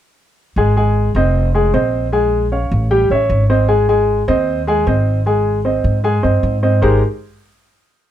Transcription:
0.56 G#1 G#3 G#4 G#5
0.77 G#3 G#4 G#5
1.15 F1 C4 C5 D#5
1.54 G#3 G#4 G#5
1.74 A#1 C4 C5 D#5
2.12 G#3 G#4 G#5
2.52 C#4 C#5 F5
2.71 A1
2.91 G3 G4 G5
3.10 A1 C#4 C#5 E5
3.29 G#1
3.50 C4 C5 D#5
3.68 G#3 G#4 G#5
3.89 G#3 G#4 G#5
4.28 D#2 C4 C5 D#5
4.67 G#3 G#4 G#5
4.87 G#1 C4 C5 D#5
5.26 G#3 G#4 G#5
5.65 C4 C5 D#5
5.84 G#2
6.04 G#3 G#4 G#5
6.23 G2 C4 C5 D#5
6.43 G#2
6.63 C4 C5 D#5
6.82 G#1 G#3 D#4 G4 G#4 A#4 C5

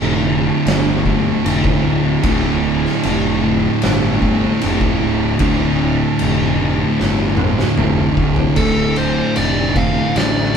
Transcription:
Already playing: F1 D2 A2 D3
0.25 D2 A2 D3
0.66 G1, snare, crash
1.04 D2 A2 D3, kick
1.43 F1 D2 A2 D3, crash
1.65 kick
1.85 D1
2.23 D1 D2 A2 D3, kick, crash
2.85 snare
3.03 F1, crash
3.42 D2 A2 D3
3.82 G1, snare, crash
4.21 D2 A2 D3, kick
4.61 F1 D2 A2 D3, crash
4.81 kick
5.03 D1
5.38 D1 D2 A2 D3, kick, crash
6.19 F1, crash
6.60 D2 A2 D3
7.00 G1, snare
7.37 A2 D3, mid tom
7.41 D2
7.59 snare
7.78 F1 D2 A2 D3, mid tom
8.17 D1, kick
8.36 floor tom
8.56 D1 D2 A2 D3 A4, kick, crash
8.96 C5, crash
9.36 F1 D5, crash
9.75 D2 A2 D3 F5, kick, crash
10.15 A1 D2 A2 D3 D5, snare, crash

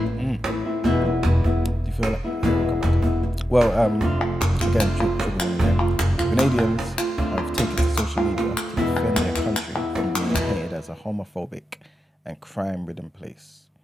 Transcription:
Already playing: A1
0.06 muted nylon-string guitar stroke
0.44 E3 A3 C4 E4, cajon slap
0.65 A3 C4 E4
0.84 E1 B2 E3 G#3 B3 E4, cajon bass, cajon slap
1.04 G#3 B3 E4
1.23 E1 E3 G#3 B3 E4, cajon slap
1.44 E1 G#3 B3 E4, cajon bass, cajon slap
1.65 muted nylon-string guitar stroke
2.03 cajon slap
2.24 G#3 B3 E4
2.43 E1 B2 E3 G#3 B3 E4, cajon bass
2.63 G#3 B3 E4, cajon slap
2.83 E1 E3 G#3 B3 E4, cajon slap
3.02 E1 G#3 B3 E4, cajon bass
3.23 muted nylon-string guitar stroke
3.61 cajon slap
3.81 G#3 B3 E4
4.01 F1 D3 A3 C4 F4, cajon bass, cajon slap
4.20 A3 C4 F4
4.41 F1, muted nylon-string guitar stroke, cajon slap, clap
4.60 F1 A3 C4 F4, cajon bass, clap
4.80 D3 A3 C4 F4, clap
5.00 A3 C4 F4, clap
5.19 muted nylon-string guitar stroke, cajon slap
5.40 A3 C4 F4, clap
5.59 F1 D3 A3 C4 F4, cajon bass
5.79 A3 C4 F4, cajon slap, clap
5.98 F1, muted nylon-string guitar stroke, cajon slap, clap
6.18 F1 A3 C4 F4, cajon bass, cajon slap, clap
6.37 D3 A3 C4 F4, clap
6.58 A3 C4 F4, clap
6.78 muted nylon-string guitar stroke, cajon slap
6.98 A3 C4 F4, clap
7.18 D2 D3 A3 C4 F4, cajon bass, cajon slap
7.38 cajon slap, clap
7.58 D2 D3 A3 C4 F4, cajon slap, clap
7.77 D2 A3 C4 F4, cajon bass, clap
7.97 muted nylon-string guitar stroke, clap
8.17 A3 C4 F4, clap
8.36 A3 C4 F4, cajon slap
8.57 clap
8.76 E2 B2 E3 G#3 B3 E4, cajon bass
8.97 cajon slap, clap
9.16 E2 E3 G#3 B3 E4, cajon slap, clap
9.36 E2 G#3 B3 E4, cajon bass, cajon slap, clap
9.55 muted nylon-string guitar stroke, clap
9.76 G#3 B3 E4, clap
9.95 G#3 B3 E4, cajon slap
10.15 clap
10.20 B2 E3 G#3 B3 E4
10.25 B2 E3 G#3 B3 E4
10.29 B2 E3 G#3 B3 E4
10.34 E2 B2 E3 G#3 B3 E4, cajon bass, clap

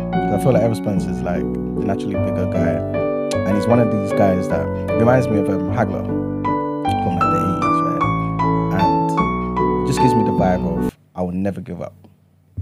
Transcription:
Already playing: A#1 C#5
0.13 F#3 C#4 F#4 F#5
0.56 F#3 C#4 F#4
0.96 B1
1.35 D3 B3 F#4
1.76 D3 B3 F#4
2.14 G1 D5
2.54 D3 B3 G4 E5
2.94 D3 B3 G4 D5
3.33 G1 C#5
3.51 B4
3.70 D3 B3 G4 D5
4.11 D3 B3 G4 C#5
4.50 F#1 B4
4.88 D3 D4 A4 D5
5.30 D3 D4 A4
5.68 G1
6.08 D3 D4 B4
6.45 D3 D4 B4 B5
6.85 G1 G5
7.21 E3 D4 B4 E6
7.62 E3 D4 B4 D6
8.01 A1 C#6
8.39 E3 C#4 A4 B5
8.79 E3 C#4 A4 A5
9.18 B1 C#6
9.57 D3 B3 F#4 B5
9.97 D3 B3 F#4 A5
10.38 B1
10.76 D3 B3 F#4

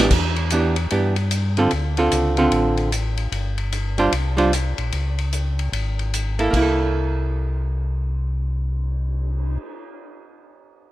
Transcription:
Already playing: E3
0.00 B3 D4 G4
0.11 E2, kick, crash
0.36 ride
0.50 E3 B3 D4 G4, hi-hat pedal, ride
0.76 ride
0.90 G2 E3 B3 D4 G4, ride
1.16 ride
1.31 hi-hat pedal, ride
1.57 D3 C4 F4 A4, ride
1.71 D2, ride
1.97 D3 C4 F4 A4, ride
2.12 C#2, hi-hat pedal, ride
2.37 D3 C4 F4 A4, ride
2.51 A1, ride
2.77 ride
2.92 hi-hat pedal, ride
3.17 ride
3.32 G1, ride
3.58 ride
3.72 hi-hat pedal, ride
3.98 G3 D4 F4 C5, ride
4.12 C2, ride
4.37 G3 D4 F4 C5, ride
4.53 hi-hat pedal, ride
4.78 A#1, ride
4.92 C#2, ride
5.18 ride
5.33 hi-hat pedal, ride
5.59 ride
5.72 G#1, ride
5.99 ride
6.14 hi-hat pedal, ride
6.39 A#3 E4 A4, ride
6.51 C2 A#3, kick, crash
6.57 E4
6.62 A4
6.79 cymbal swell

